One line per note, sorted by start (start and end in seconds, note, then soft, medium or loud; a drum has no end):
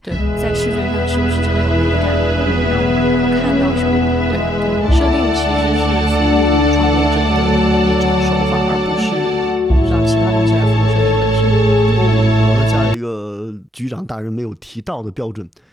0.11 4.85 E1 soft
0.11 4.84 E2 soft
0.11 0.69 G#3 soft
0.11 4.85 G#4 soft
0.11 4.85 B4 soft
0.11 4.85 E5 soft
0.11 taiko soft
0.72 1.32 B3 soft
1.32 1.91 E4 soft
1.92 2.37 D4 soft
2.38 2.52 C#4 soft
2.51 3.39 B3 medium
3.40 3.70 C#4 soft
3.70 4.29 B3 medium
4.31 4.89 G#3 medium
4.88 9.49 D2 soft
4.88 9.50 D2 soft
4.88 5.49 E4 medium
4.88 9.50 A4 soft
4.88 9.46 D5 soft
4.88 9.50 F#5 soft
4.88 9.46 A5 soft
4.88 taiko soft
5.51 5.92 D4 soft
6.09 6.96 D4 medium
6.98 7.28 A3 soft
7.28 9.10 F#3 soft
9.10 9.69 F#4 soft
9.69 12.94 A1 soft
9.69 12.94 A2 soft
9.69 10.60 E4 medium
9.69 12.94 A4 soft
9.69 12.94 C#5 soft
9.69 12.94 A5 soft
9.69 taiko soft
10.61 10.90 G#4 soft
10.91 11.50 A4 medium
11.49 11.82 G#4 medium
11.95 12.09 F#4 medium
12.08 12.94 E4 medium